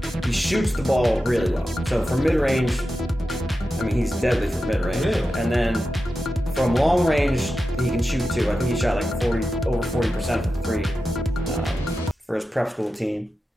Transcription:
Already playing: E3 B3 E4 B4 E5
0.03 E1 E4, clap, open hi-hat, high woodblock
0.13 E1 E3
0.24 F3, kick, clap, closed hi-hat, high woodblock
0.34 E1 G3, closed hi-hat
0.44 E1 E3, open hi-hat
0.54 E1 E4, closed hi-hat, high woodblock
0.65 E3, kick, closed hi-hat
0.75 E1, closed hi-hat, high woodblock
0.85 E2 G3, open hi-hat
0.95 E1, closed hi-hat
1.05 F3, kick, clap, closed hi-hat, high woodblock
1.16 E1 F4, closed hi-hat
1.26 E1 E3, open hi-hat, high woodblock
1.36 E1 E4, closed hi-hat
1.46 E4, kick, closed hi-hat
1.56 E1 E3, closed hi-hat, high woodblock
1.67 E1 E4, open hi-hat
1.77 E1 E3, closed hi-hat, high woodblock
1.87 F3, kick, clap, closed hi-hat
1.97 E1 G3, closed hi-hat
2.07 E1 E3, open hi-hat, high woodblock
2.18 E1 E4, closed hi-hat
2.28 E3, kick, closed hi-hat, high woodblock
2.38 E1, closed hi-hat
2.48 E2 G3, open hi-hat
2.58 E1, closed hi-hat, high woodblock
2.69 F3, kick, clap, closed hi-hat
2.79 E1 F4, closed hi-hat, high woodblock
2.89 E1 E3, open hi-hat
2.99 E1 E4, closed hi-hat
3.09 E4, kick, closed hi-hat, high woodblock
3.20 E1 E3, closed hi-hat
3.30 E1 E4, clap, open hi-hat, high woodblock
3.40 E1 E3, closed hi-hat
3.50 F3, kick, clap, closed hi-hat
3.60 E1 G3, closed hi-hat, high woodblock
3.71 E1 E3, open hi-hat
3.81 E1 E4, closed hi-hat, high woodblock
3.91 E3, kick, closed hi-hat
4.01 E1, closed hi-hat
4.11 E2 G3, open hi-hat, high woodblock
4.22 E1
4.32 F3, kick, clap, closed hi-hat, high woodblock
4.42 E1 F4, closed hi-hat
4.52 E1 E3, open hi-hat
4.62 E1 E4, closed hi-hat, high woodblock
4.73 E4, kick, closed hi-hat
4.83 E1 E3, closed hi-hat, high woodblock
4.93 E1 B3, open hi-hat
5.03 E1 D3
5.14 E3, kick, clap, closed hi-hat, high woodblock
5.24 E1 F3, closed hi-hat
5.34 E1 F3, open hi-hat, high woodblock
5.44 E2 E3, closed hi-hat
5.54 E3 A3, kick, closed hi-hat, high woodblock
5.65 E1, closed hi-hat
5.75 E2 G3, open hi-hat, high woodblock
5.85 E1, closed hi-hat
5.95 F3, kick, clap, closed hi-hat
6.05 E1 F4, closed hi-hat, high woodblock
6.16 E1 E3, open hi-hat
6.26 E1 E4, closed hi-hat, high woodblock
6.36 E4, kick, closed hi-hat
6.46 E1 E3, closed hi-hat
6.56 E1 E4, clap, open hi-hat, high woodblock
6.67 E1 E3, closed hi-hat
6.77 F3, kick, clap, closed hi-hat, high woodblock
6.87 E1 G3, closed hi-hat
6.97 E1 E3, open hi-hat
7.07 E1 E4, high woodblock
7.18 E3, kick, closed hi-hat
7.28 E1, closed hi-hat, high woodblock
7.38 E2 G3, open hi-hat
7.48 E1, closed hi-hat
7.58 F3, kick, clap, closed hi-hat, high woodblock
7.69 E1 F4, closed hi-hat
7.79 E1 E3, open hi-hat, high woodblock
7.89 E1 E4, closed hi-hat
7.99 E4, kick, closed hi-hat
8.09 E1 E3, closed hi-hat, high woodblock
8.20 E1 E4, open hi-hat
8.30 E1 E3, closed hi-hat, high woodblock
8.40 F3, kick, clap, closed hi-hat
8.50 E1 G3, closed hi-hat
8.60 E1 E3, open hi-hat, high woodblock
8.71 E1 E4, closed hi-hat
8.81 E3, kick, closed hi-hat, high woodblock
8.91 E1, closed hi-hat
9.01 E2 G3, open hi-hat
9.11 E1, closed hi-hat, high woodblock
9.22 F3, kick, clap, closed hi-hat
9.32 E1 F4, closed hi-hat, high woodblock
9.42 E1 E3, open hi-hat
9.52 E1 E4, closed hi-hat
9.62 E4, kick, closed hi-hat, high woodblock
9.73 E1 E3, closed hi-hat
9.83 E1 E4, clap, open hi-hat, high woodblock
9.93 E1 E3
10.03 F3, kick, clap, closed hi-hat
10.13 E1 G3, closed hi-hat, high woodblock
10.24 E1 E3, open hi-hat
10.34 E1 E4, closed hi-hat, high woodblock
10.44 E3, kick, closed hi-hat
10.54 E1, closed hi-hat
10.64 E2 G3, open hi-hat, high woodblock
10.75 E1, closed hi-hat
10.85 F3, kick, clap, closed hi-hat, high woodblock
10.95 E1 F4, closed hi-hat
11.05 E1 E3, open hi-hat
11.16 E1 E4, closed hi-hat, high woodblock
11.26 E4, kick, closed hi-hat, reverse cymbal
11.36 E1 E3, closed hi-hat, high woodblock
11.46 E1 E4, open hi-hat
11.56 E1 E3, closed hi-hat
11.67 F3, kick, clap, closed hi-hat, high woodblock
11.77 E1 D3, closed hi-hat
11.87 E1 F3, open hi-hat, high woodblock
11.97 E2 E4, closed hi-hat
12.07 E3 E4, kick, closed hi-hat, high woodblock

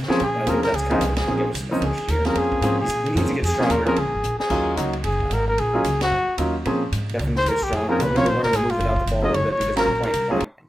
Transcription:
0.03 snare
0.08 F3 A#3 C4 C#4 G#4, muted upright bass stroke, snare
0.20 A#2 G#4, ride
0.46 D#2 F3 A#3 C4 C#4 G#4 A#4, hi-hat pedal, ride
0.63 A#4, snare, ride
0.73 C#2 G#4, ride
0.90 F3 A#3 C4 C#4 D#4, ride
1.00 C2, hi-hat pedal, ride
1.16 G#4, snare, ride
1.27 A#1 F3 A#3 C4 C#4 G#4
1.54 C2, hi-hat pedal, ride
1.71 F3 A#3 C4 C#4 D#4
1.81 C#2 G#4, ride
1.98 muted upright bass stroke, ride
2.08 D#2 A#4, hi-hat pedal, ride
2.25 F3 A#3 C4 C#4 G#4 A#4, snare, ride
2.35 F2 G#4, ride
2.52 kick
2.61 G#2 F3 A#3 C4 C#4 G#4, hi-hat pedal, ride
2.80 G#4
2.88 A#2, ride
3.06 ride
3.15 F#2 F3 A#3 C4 C#4 G#4, hi-hat pedal, ride
3.32 muted upright bass stroke
3.42 F2 G#4, ride
3.52 snare
3.59 F3 A#3 C4 C#4 G#4, muted upright bass stroke, snare
3.70 D#2 A#4, hi-hat pedal, ride
3.85 F3 A#3 C4 C#4 G#4 A#4, ride
3.96 C#2 G#4, ride
4.05 A#1
4.14 G#1
4.23 A#1, hi-hat pedal
4.39 G#4, muted upright bass stroke, snare
4.49 D#2 F#3 A#3 C#4 D#4 F4, kick, crash
4.76 C#2 F#3 A#3 C#4 D#4 F#4, hi-hat pedal, ride
4.93 ride
5.04 F#1 G#4, ride
5.20 kick
5.31 G#1 A#4, hi-hat pedal, ride
5.48 A#4
5.58 A#1 G#4, ride
5.73 F#3 A#3 C#4 D#4 F4
5.84 C#2, hi-hat pedal, ride
6.01 F#4, snare, ride
6.11 F#2
6.28 muted upright bass stroke
6.38 D#2 F#3 A#3 C#4 D#4 F4, hi-hat pedal, ride
6.65 A#2 F3 A#3 C4 C#4 G#4, ride
6.92 G#2, hi-hat pedal, ride
7.09 ride
7.19 C#2, ride
7.35 C5, snare
7.45 D#2 A#4, hi-hat pedal, ride
7.62 G4, kick
7.72 F2 G#4, ride
7.89 F3 A#3 C4 C#4 G#4 A#4
7.97 C#2, hi-hat pedal, ride
8.02 B4
8.15 F3 A#3 C4 C#4 F4 C#5, snare, ride
8.25 A#1 C5, ride
8.35 G#1
8.43 F1 A#4, snare
8.52 G#1, hi-hat pedal, ride
8.56 G#4
8.70 F4, ride
8.79 F#1, ride
8.96 kick
9.06 G1, hi-hat pedal, ride
9.22 F#3 A#3 C#4 F4 G#4 D#5
9.33 F#1 C#5, ride
9.49 C#5, muted upright bass stroke
9.60 G#1, hi-hat pedal, ride
9.76 F#3 A#3 C#4 F4 A#4, snare, ride
9.87 A#1
10.03 A#4, ride
10.14 C2, hi-hat pedal, ride
10.30 F#3 A#3 C#4 F4 G#4
10.40 C#2, ride

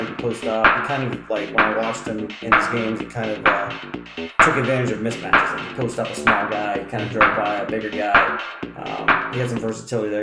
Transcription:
0.07 G1, closed hi-hat
0.19 kick, closed hi-hat
0.31 open hi-hat
0.42 E2, open hi-hat
0.54 closed hi-hat
0.65 kick, clap, closed hi-hat
0.78 D2, closed hi-hat
0.89 open hi-hat
1.01 closed hi-hat
1.13 A1, kick, closed hi-hat
1.36 A1, open hi-hat
1.48 A1, closed hi-hat
1.59 kick, clap, closed hi-hat
1.71 closed hi-hat
1.83 open hi-hat
1.95 G1, closed hi-hat
2.06 kick, closed hi-hat
2.18 E2, closed hi-hat
2.30 open hi-hat
2.42 C2, closed hi-hat
2.53 kick, clap, closed hi-hat
2.65 closed hi-hat
2.77 open hi-hat
2.89 closed hi-hat
3.00 A1, kick, closed hi-hat
3.23 A1, open hi-hat
3.35 A1, closed hi-hat
3.46 kick, clap, closed hi-hat
3.59 closed hi-hat
3.70 open hi-hat
3.82 G1, closed hi-hat
3.94 kick, closed hi-hat
4.06 open hi-hat
4.17 E2, open hi-hat
4.29 closed hi-hat
4.40 kick, clap, closed hi-hat
4.53 D2, closed hi-hat
4.64 open hi-hat
4.76 closed hi-hat
4.88 A1, kick, closed hi-hat
5.11 A1, open hi-hat
5.23 A1, closed hi-hat
5.34 kick, clap, closed hi-hat
5.46 closed hi-hat
5.58 open hi-hat
5.70 G1, closed hi-hat
5.81 kick, closed hi-hat
5.93 closed hi-hat
6.05 open hi-hat
6.17 D2, closed hi-hat
6.28 kick, clap, closed hi-hat
6.40 A1, closed hi-hat
6.52 G1, open hi-hat
6.64 closed hi-hat
6.75 A1, kick, closed hi-hat
6.99 A1, open hi-hat
7.11 A1, closed hi-hat
7.22 kick, clap, closed hi-hat
7.34 closed hi-hat
7.45 open hi-hat
7.57 G1, closed hi-hat
7.69 kick, closed hi-hat
7.81 open hi-hat
7.92 E2, open hi-hat
8.04 closed hi-hat
8.15 kick, clap, closed hi-hat
8.28 D2, closed hi-hat
8.39 open hi-hat
8.51 closed hi-hat
8.63 A1, kick, closed hi-hat
8.86 A1, open hi-hat
8.98 A1, closed hi-hat
9.09 kick, clap, closed hi-hat
9.22 closed hi-hat
9.33 open hi-hat
9.45 G1, closed hi-hat
9.56 kick, closed hi-hat

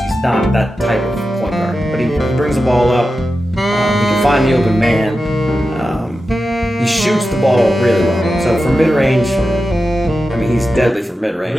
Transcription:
Already playing: G5
0.09 D2 A5
0.32 G3 C4 F4 A4
0.43 C2
0.66 muted upright bass stroke
0.78 A#1 G3 C4 F4 A#4 D5
0.83 G3
1.12 A#2 G3
1.46 G2
1.51 F3
1.73 D#3
1.81 F2
2.08 D3
2.15 D#2 G3 C4 F4 A#4 D5
2.20 C3
2.41 C3
2.48 D2
2.83 D#2
3.18 F2
3.53 A#1 G#3
3.58 G#3
3.88 G#1
4.09 F3 A#3 D#4 G#4 C5
4.22 G1 G3
4.47 F3
4.57 G#1
4.82 D#3
4.91 A#1
5.04 D3
5.15 D#3
5.25 C2
5.47 D#3 G#3 D4 G4 A#4
5.59 D#2
5.93 F2
6.28 A#2 A#3
6.51 muted upright bass stroke
6.62 G#2
6.97 A#2 G#3
7.20 G3
7.31 G#2
7.53 G3 G#3 D4 G4 C5 D#5
7.66 G2
8.00 F2 F#3 B3 E4 A4 C#5
8.22 F3 G3 C4 F4 A#4 D5
8.35 D#2
8.58 D#3
8.69 D2
9.02 C2 G3
9.37 A#1 F3 A#3 D#4 G#4 C5
9.70 G1 F3
10.05 A#1 D#3
10.09 D#3
10.27 A#2
10.40 C2
10.73 D#2 G3 C4 F4 A#4 D5

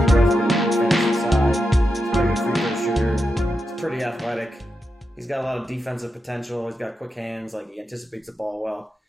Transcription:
Already playing: G#3 D#4 A#4
0.07 F#1 G#3 A#3 C#4 F4 G#5, kick, closed hi-hat, cabasa
0.30 cabasa
0.50 snare, closed hi-hat
0.72 cabasa
0.91 snare, closed hi-hat, cabasa
1.13 cabasa
1.32 C#2, closed hi-hat
1.54 cabasa
1.72 kick, closed hi-hat, cabasa
1.95 cabasa
2.12 F#1 G#3 A#3 C#4 F4, closed hi-hat
2.36 closed hi-hat, cabasa
2.55 snare, closed hi-hat, cabasa
2.77 cabasa
2.96 C#2, closed hi-hat
3.18 cabasa
3.35 A#1 G#3 C4 C#4 F4 C5, kick, closed hi-hat, cabasa
3.59 cabasa
3.78 closed hi-hat
4.00 cabasa
4.19 snare, closed hi-hat, cabasa
4.41 cabasa
4.60 G#1, closed hi-hat
4.82 kick, cabasa
5.01 kick, closed hi-hat, cabasa
5.23 cabasa
5.41 A#1 G#3 C4 C#4 G#4, snare, closed hi-hat
5.64 A#1, closed hi-hat, cabasa
5.84 snare, closed hi-hat, cabasa
6.06 cabasa
6.25 F2, closed hi-hat
6.47 cabasa

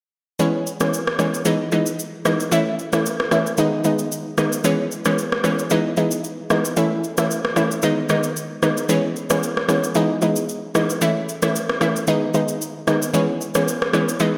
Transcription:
0.39 E3 G#3 B3 C#4, shaker
0.67 shaker
0.80 E3 G#3 B3 C#4, cross-stick, shaker
0.94 shaker
1.07 cross-stick
1.19 E3 G#3 B3 C#4, cross-stick, shaker
1.34 shaker
1.45 E3 G#3 B3 D#4, shaker
1.72 E3 G#3 B3 D#4, shaker
1.86 shaker
1.99 shaker
2.25 E3 G#3 B3 D#4, cross-stick, shaker
2.40 shaker
2.52 E3 A3 C#4 E4, shaker
2.79 shaker
2.93 E3 A3 C#4 E4, cross-stick, shaker
3.06 shaker
3.20 cross-stick
3.31 E3 A3 C#4 E4, cross-stick, shaker
3.47 shaker
3.57 D#3 G#3 B3 D#4, shaker
3.84 D#3 G#3 B3 D#4, shaker
3.99 shaker
4.12 shaker
4.38 D#3 G#3 B3 D#4, cross-stick, shaker
4.52 shaker
4.64 E3 G#3 B3 C#4, shaker
4.91 shaker
5.05 E3 G#3 B3 C#4, cross-stick, shaker
5.18 shaker
5.32 cross-stick
5.44 E3 G#3 B3 C#4, cross-stick, shaker
5.59 shaker
5.70 E3 G#3 B3 D#4, shaker
5.97 E3 G#3 B3 D#4, shaker
6.11 shaker
6.24 shaker
6.50 E3 G#3 B3 D#4, cross-stick, shaker
6.65 shaker
6.77 E3 A3 C#4 E4, shaker
7.04 shaker
7.18 E3 A3 C#4 E4, cross-stick, shaker
7.31 shaker
7.45 cross-stick
7.56 E3 A3 C#4 E4, cross-stick, shaker
7.71 shaker
7.82 D#3 G#3 B3 D#4, shaker
8.09 D#3 G#3 B3 D#4, cross-stick, shaker
8.23 shaker
8.37 shaker
8.62 D#3 G#3 B3 D#4, cross-stick, shaker
8.77 shaker
8.89 E3 G#3 B3 C#4, shaker
9.16 shaker
9.30 E3 G#3 B3 C#4, cross-stick, shaker
9.43 shaker
9.57 cross-stick
9.68 E3 G#3 B3 C#4, cross-stick, shaker
9.84 shaker
9.95 E3 G#3 B3 D#4, shaker
10.22 E3 G#3 B3 D#4, shaker
10.36 shaker
10.49 shaker
10.75 E3 G#3 B3 D#4, cross-stick, shaker
10.90 shaker
11.01 E3 A3 C#4 E4, shaker
11.29 shaker
11.42 E3 A3 C#4 E4, cross-stick, shaker
11.56 shaker
11.69 cross-stick
11.81 E3 A3 C#4 E4, cross-stick, shaker
11.96 shaker
12.07 D#3 G#3 B3 D#4, shaker
12.34 D#3 G#3 B3 D#4, shaker
12.48 shaker
12.62 shaker
12.87 D#3 G#3 B3 D#4, cross-stick, shaker
13.02 shaker
13.14 E3 G#3 B3 C#4, shaker
13.41 shaker
13.55 E3 G#3 B3 C#4, cross-stick, shaker
13.68 shaker
13.82 cross-stick
13.93 E3 G#3 B3 C#4, cross-stick, shaker
14.09 shaker
14.20 E3 G#3 B3 D#4, shaker

